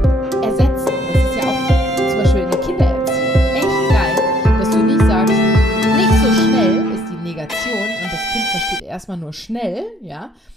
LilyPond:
<<
  \new Staff \with { instrumentName = "Violin" } { \time 4/4 \key f \lydian \tempo 4 = 109 r4. c''4 g''8 f''4 | r4. e''4 b''8 a''4 | r4. e''4 a''8 g''4 | r4. e''4 g''4. | }
  \new Staff \with { instrumentName = "Felt piano" } { \time 4/4 \key f \lydian c'8 g'8 c'8 c''8 c'8 c'8 c'8 g'8 | c'8 c''8 c'8 e''8 c'8 g'8 c'8 c''8 | a8 e'8 a8 g'8 a8 a8 a8 e'8 | r1 | }
  \new Staff \with { instrumentName = "Sub bass" } { \clef bass \time 4/4 \key f \lydian r16 f,,16 f,,16 r8. f,,16 r8. f,,16 r8. f,16 r16 | r16 c,16 c,16 r8. c,16 r8. c,16 r8. g,,16 r16 | r16 a,,16 a,,16 r8. a,,16 r8. a,,16 r8. a,16 r16 | r1 | }
  \new DrumStaff \with { instrumentName = "Drums" } \drummode { \time 4/4 bd8 hh8 bd8 hh8 bd8 hh8 bd8 hh8 | bd8 hh8 bd8 hh8 bd8 hh8 bd8 hh8 | bd8 hh8 bd8 hh8 bd8 hh8 bd8 hh8 | r4 r4 r4 r4 | }
>>